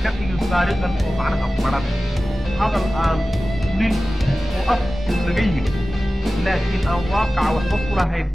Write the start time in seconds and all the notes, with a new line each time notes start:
Already playing: C2 G3 C4
0.11 C3 G3
0.39 C2 C3 G3 G5, snare, open hi-hat
0.68 C2 C3 G3 G5, kick
0.97 A#1 C3 G3 E5, kick, open hi-hat
1.27 C2 C3 G3
1.56 G2 C3 G3 C4, snare, open hi-hat
1.85 A#1 C3 G3 C4 D5
2.15 C2 C3 G3, kick, open hi-hat
2.44 C3 G3 C5
2.74 C2 C3 G3 E5, snare, open hi-hat
3.03 C2 C3 G3, kick
3.33 A#1 C3 G3, kick, open hi-hat
3.61 C2 C3 G3, kick
3.90 D#2 D#3 A#3 D#4, snare, open hi-hat
4.19 D#2 D#3 A#3 D#4 D5, kick
4.36 snare
4.49 C2 C3 G3 C4, open hi-hat
4.63 C5
4.78 C3 G3 D5
5.06 C2 C3 G3 C5, snare, open hi-hat
5.36 C2 C3 G3 A4, kick
5.64 A#1 C3 G3 G4, kick, open hi-hat
5.93 C2 C3 G3 G4
6.22 G2 C3 G3 C4 A4, open hi-hat
6.26 C3 G3 C4, snare
6.51 A#1 C3 G3 C4 G4
6.55 C3 C4
6.81 C2 C3 G3 G4, kick, open hi-hat
7.05 A4
7.10 C3 G3 C5
7.39 C2 C3 G3, snare, open hi-hat
7.69 C2 C3 G3 C5, kick
7.99 A#1 C3 G3 E5, kick, open hi-hat